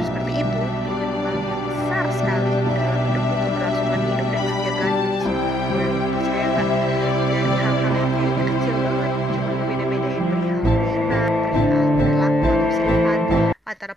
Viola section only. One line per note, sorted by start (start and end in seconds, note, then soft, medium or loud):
0.00 5.21 G3 soft
0.00 5.21 D4 soft
5.26 10.42 G3 soft
5.26 10.42 E4 medium
10.66 10.74 C4 soft
11.10 11.18 C4 soft
11.55 11.63 C4 soft
11.99 12.07 C4 soft
12.43 12.51 C4 soft
12.87 12.95 C4 soft
13.31 13.39 C4 soft